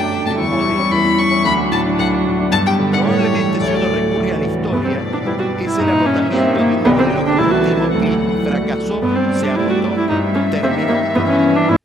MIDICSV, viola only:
0, 0, Header, 1, 2, 480
1, 0, Start_track
1, 0, Key_signature, 2, "major"
1, 0, Tempo, 534759
1, 343, Time_signature, 2, 2, 24, 8
1, 2745, Tempo, 542986
1, 4208, Key_signature, 1, "major"
1, 8025, Tempo, 532860
1, 10488, End_track
2, 0, Start_track
2, 0, Title_t, "Viola"
2, 0, Program_c, 0, 41
2, 0, Note_on_c, 0, 62, 45
2, 309, Note_off_c, 0, 62, 0
2, 353, Note_on_c, 0, 64, 54
2, 1307, Note_on_c, 0, 62, 59
2, 1320, Note_off_c, 0, 64, 0
2, 2252, Note_off_c, 0, 62, 0
2, 2258, Note_on_c, 0, 59, 56
2, 2744, Note_on_c, 0, 57, 55
2, 2757, Note_off_c, 0, 59, 0
2, 4027, Note_off_c, 0, 57, 0
2, 4219, Note_on_c, 0, 59, 61
2, 4320, Note_off_c, 0, 59, 0
2, 4326, Note_on_c, 0, 60, 57
2, 4396, Note_off_c, 0, 60, 0
2, 4575, Note_on_c, 0, 62, 58
2, 4621, Note_off_c, 0, 62, 0
2, 4694, Note_on_c, 0, 64, 58
2, 4740, Note_off_c, 0, 64, 0
2, 4805, Note_on_c, 0, 66, 64
2, 4875, Note_off_c, 0, 66, 0
2, 5048, Note_on_c, 0, 64, 66
2, 5166, Note_on_c, 0, 63, 84
2, 5179, Note_off_c, 0, 64, 0
2, 5400, Note_on_c, 0, 61, 74
2, 5413, Note_off_c, 0, 63, 0
2, 5633, Note_off_c, 0, 61, 0
2, 5640, Note_on_c, 0, 60, 78
2, 5865, Note_off_c, 0, 60, 0
2, 5871, Note_on_c, 0, 58, 82
2, 5942, Note_off_c, 0, 58, 0
2, 6099, Note_on_c, 0, 59, 94
2, 6147, Note_off_c, 0, 59, 0
2, 6219, Note_on_c, 0, 60, 78
2, 6289, Note_off_c, 0, 60, 0
2, 6462, Note_on_c, 0, 62, 78
2, 6567, Note_on_c, 0, 64, 86
2, 6581, Note_off_c, 0, 62, 0
2, 6682, Note_on_c, 0, 66, 73
2, 6695, Note_off_c, 0, 64, 0
2, 6930, Note_off_c, 0, 66, 0
2, 6934, Note_on_c, 0, 64, 56
2, 7040, Note_off_c, 0, 64, 0
2, 7046, Note_on_c, 0, 57, 58
2, 7765, Note_off_c, 0, 57, 0
2, 8020, Note_on_c, 0, 59, 76
2, 8138, Note_on_c, 0, 60, 64
2, 8151, Note_off_c, 0, 59, 0
2, 8390, Note_on_c, 0, 62, 63
2, 8403, Note_off_c, 0, 60, 0
2, 8501, Note_on_c, 0, 64, 73
2, 8514, Note_off_c, 0, 62, 0
2, 8618, Note_off_c, 0, 64, 0
2, 8623, Note_on_c, 0, 66, 68
2, 8696, Note_off_c, 0, 66, 0
2, 8867, Note_on_c, 0, 64, 65
2, 8973, Note_off_c, 0, 64, 0
2, 8979, Note_on_c, 0, 63, 74
2, 9051, Note_off_c, 0, 63, 0
2, 9211, Note_on_c, 0, 61, 72
2, 9283, Note_off_c, 0, 61, 0
2, 9467, Note_on_c, 0, 60, 75
2, 9539, Note_off_c, 0, 60, 0
2, 9695, Note_on_c, 0, 58, 74
2, 9767, Note_off_c, 0, 58, 0
2, 9938, Note_on_c, 0, 59, 88
2, 9987, Note_off_c, 0, 59, 0
2, 10052, Note_on_c, 0, 61, 81
2, 10306, Note_on_c, 0, 62, 78
2, 10319, Note_off_c, 0, 61, 0
2, 10420, Note_on_c, 0, 64, 86
2, 10434, Note_off_c, 0, 62, 0
2, 10488, Note_off_c, 0, 64, 0
2, 10488, End_track
0, 0, End_of_file